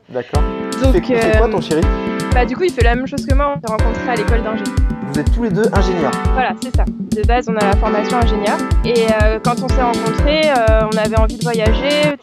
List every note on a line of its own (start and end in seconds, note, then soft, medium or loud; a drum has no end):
0.34 0.40 E3 medium
0.34 1.79 G3 medium
0.34 1.80 C4 medium
0.34 1.80 E4 medium
0.34 1.80 A4 medium
0.34 kick loud
0.34 closed hi-hat soft
0.48 0.54 G3 medium
0.60 0.64 A3 medium
0.72 0.77 C4 medium
0.72 closed hi-hat medium
0.84 0.89 E4 medium
0.84 kick loud
0.84 closed hi-hat soft
0.97 1.00 E3 medium
0.97 high conga medium
1.09 1.16 G3 medium
1.22 1.24 A3 medium
1.22 closed hi-hat medium
1.22 high conga medium
1.33 1.38 C4 medium
1.33 kick loud
1.33 closed hi-hat soft
1.46 1.52 E4 medium
1.58 1.62 E3 medium
1.58 high conga medium
1.70 1.75 G3 medium
1.70 closed hi-hat medium
1.82 2.29 G3 medium
1.82 1.87 A3 medium
1.82 2.29 C4 medium
1.82 2.29 E4 medium
1.82 2.29 A4 medium
1.82 kick loud
1.82 closed hi-hat soft
1.95 1.98 C4 medium
2.07 2.10 E4 medium
2.07 high conga medium
2.20 2.22 E3 medium
2.20 closed hi-hat medium
2.31 2.36 E3 medium
2.31 2.43 F#3 medium
2.31 2.44 D4 medium
2.31 2.44 E4 medium
2.31 2.44 C5 medium
2.31 kick loud
2.31 closed hi-hat soft
2.44 2.51 F#3 medium
2.57 2.61 A3 medium
2.69 2.73 C4 medium
2.69 closed hi-hat medium
2.81 2.85 D4 medium
2.81 kick loud
2.81 closed hi-hat soft
2.94 2.96 E3 medium
2.94 high conga medium
3.06 3.12 F#3 medium
3.18 3.21 A3 medium
3.18 closed hi-hat medium
3.18 high conga medium
3.30 3.35 C4 medium
3.30 kick loud
3.30 closed hi-hat soft
3.43 3.49 D4 medium
3.55 3.59 E3 medium
3.67 3.72 F#3 medium
3.67 closed hi-hat medium
3.79 4.25 F#3 medium
3.79 3.84 A3 medium
3.79 4.26 D4 medium
3.79 4.26 E4 medium
3.79 4.26 C5 medium
3.79 kick loud
3.79 closed hi-hat soft
3.92 3.95 C4 medium
4.04 4.07 D4 medium
4.17 4.19 E3 medium
4.17 closed hi-hat medium
4.27 4.33 E3 medium
4.27 5.73 G3 medium
4.27 5.73 C4 medium
4.27 5.73 D4 medium
4.27 5.74 B4 medium
4.27 kick loud
4.27 closed hi-hat soft
4.42 4.48 G3 medium
4.54 4.58 A3 medium
4.66 4.70 B3 medium
4.66 closed hi-hat medium
4.77 4.82 C4 medium
4.77 kick loud
4.77 closed hi-hat soft
4.90 4.93 E3 medium
4.90 high conga medium
5.03 5.09 G3 medium
5.14 5.18 A3 medium
5.14 closed hi-hat medium
5.14 high conga medium
5.27 5.31 B3 medium
5.27 kick loud
5.27 closed hi-hat soft
5.40 5.46 C4 medium
5.51 5.56 E3 medium
5.51 high conga medium
5.64 5.69 G3 medium
5.64 closed hi-hat medium
5.75 6.22 G3 medium
5.75 5.81 A3 medium
5.75 6.22 B3 medium
5.75 6.22 F#4 medium
5.75 6.23 A4 medium
5.75 kick loud
5.75 closed hi-hat soft
5.89 5.91 B3 medium
6.01 6.03 D4 medium
6.01 high conga medium
6.13 6.16 F#3 medium
6.13 closed hi-hat medium
6.25 6.30 F#3 medium
6.25 6.37 G3 medium
6.25 6.37 B3 medium
6.25 6.37 F#4 medium
6.25 6.37 A4 medium
6.25 kick loud
6.25 closed hi-hat soft
6.38 6.44 G3 medium
6.50 6.54 A3 medium
6.62 6.67 B3 medium
6.62 closed hi-hat medium
6.74 6.79 D4 medium
6.74 kick loud
6.74 closed hi-hat soft
6.87 6.90 F#3 medium
6.87 high conga medium
7.00 7.06 G3 medium
7.12 7.14 A3 medium
7.12 closed hi-hat medium
7.12 high conga medium
7.24 7.28 B3 medium
7.24 kick loud
7.24 closed hi-hat soft
7.37 7.43 D4 medium
7.49 7.53 F#3 medium
7.60 7.82 G3 medium
7.60 7.65 G3 medium
7.60 7.82 B3 medium
7.60 7.83 F#4 medium
7.60 7.83 A4 medium
7.60 closed hi-hat medium
7.72 7.78 A3 medium
7.72 kick loud
7.72 closed hi-hat soft
7.85 8.19 G3 medium
7.85 8.19 B3 medium
7.85 7.88 B3 medium
7.85 8.19 F#4 medium
7.85 8.20 A4 medium
7.98 8.00 D4 medium
8.10 8.13 F#3 medium
8.10 closed hi-hat medium
8.21 8.27 E3 medium
8.21 9.66 G3 medium
8.21 9.67 C4 medium
8.21 9.67 E4 medium
8.21 9.67 A4 medium
8.21 kick loud
8.21 closed hi-hat soft
8.35 8.41 G3 medium
8.46 8.51 A3 medium
8.46 open hi-hat medium
8.59 8.64 C4 medium
8.59 closed hi-hat medium
8.71 8.76 E4 medium
8.71 kick loud
8.71 closed hi-hat soft
8.84 8.87 E3 medium
8.84 high conga medium
8.96 9.03 G3 medium
8.96 open hi-hat medium
9.08 9.11 A3 medium
9.08 closed hi-hat medium
9.08 high conga medium
9.20 9.25 C4 medium
9.20 kick loud
9.20 closed hi-hat soft
9.33 9.39 E4 medium
9.45 9.49 E3 medium
9.45 open hi-hat medium
9.45 high conga medium
9.57 9.62 G3 medium
9.57 closed hi-hat medium
9.69 10.16 G3 medium
9.69 9.74 A3 medium
9.69 10.16 C4 medium
9.69 10.16 E4 medium
9.69 10.16 A4 medium
9.69 kick loud
9.69 closed hi-hat soft
9.82 9.85 C4 medium
9.94 9.97 E4 medium
9.94 open hi-hat loud
9.94 high conga medium
10.06 10.09 E3 medium
10.06 closed hi-hat medium
10.18 10.23 E3 medium
10.18 10.30 F#3 medium
10.18 10.31 D4 medium
10.18 10.31 E4 medium
10.18 10.31 C5 medium
10.18 kick loud
10.18 closed hi-hat soft
10.31 10.38 F#3 medium
10.43 10.48 A3 medium
10.43 open hi-hat medium
10.56 10.60 C4 medium
10.56 closed hi-hat medium
10.68 10.72 D4 medium
10.68 kick loud
10.68 closed hi-hat soft
10.80 10.83 E3 medium
10.80 high conga medium
10.92 10.99 F#3 medium
10.92 open hi-hat medium
11.05 11.08 A3 medium
11.05 closed hi-hat medium
11.05 high conga medium
11.17 11.22 C4 medium
11.17 kick loud
11.17 closed hi-hat soft
11.30 11.36 D4 medium
11.30 open hi-hat medium
11.41 11.46 E3 medium
11.41 open hi-hat loud
11.54 11.59 F#3 medium
11.54 closed hi-hat medium
11.66 12.11 F#3 medium
11.66 11.71 A3 medium
11.66 12.11 D4 medium
11.66 12.11 E4 medium
11.66 12.11 C5 medium
11.66 kick loud
11.66 closed hi-hat soft
11.79 11.82 C4 medium
11.90 11.94 D4 medium
11.90 open hi-hat medium
12.03 12.06 E3 medium
12.03 closed hi-hat medium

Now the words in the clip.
D'accord. Il Donc, fait, il fait quoi euh, ton chéri? bah, du coup, il fait la même chose que moi. On s'est rencontrés à l'école d'ingé. Vous êtes tous les deux ingénieurs. Voilà, c'est ça. De base, on a la formation ingénieur. Et euh, quand on s'est rencontrés, euh, on avait envie de voyager.